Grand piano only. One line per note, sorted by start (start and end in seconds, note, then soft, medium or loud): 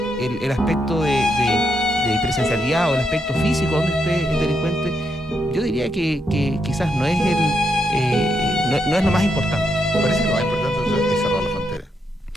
0.00 0.60 G#3 soft
0.00 0.60 G#4 soft
0.00 0.61 B4 soft
0.58 1.46 C#2 medium
1.49 2.36 A#3 soft
1.49 2.36 G#4 soft
1.49 2.36 A#4 soft
2.40 3.31 A#3 soft
2.40 3.31 G#4 soft
2.40 3.31 A#4 soft
3.35 4.31 D#2 soft
4.34 5.27 A#3 soft
4.34 5.28 G4 soft
4.34 5.28 A#4 soft
5.31 6.23 A#3 soft
5.31 6.24 G4 soft
5.31 6.24 A#4 soft
6.27 7.17 G#1 soft
7.19 8.07 G#3 soft
7.19 8.08 G#4 soft
7.19 8.08 B4 soft
8.12 8.99 G#3 soft
8.12 8.99 G#4 soft
8.12 8.99 B4 soft
9.04 9.92 G#1 soft
9.94 10.81 G#3 soft
9.94 10.81 G#4 soft
9.94 10.82 B4 soft
10.86 11.77 G#3 soft
10.86 11.77 G#4 soft
10.86 11.77 B4 soft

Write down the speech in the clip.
el, aspecto de, presencialidad o el aspecto físico donde esté el delincuente, yo diría que, quizás no es el eh, eh, no, no, es lo más importante. Parece que lo más importante es cerrar la frontera.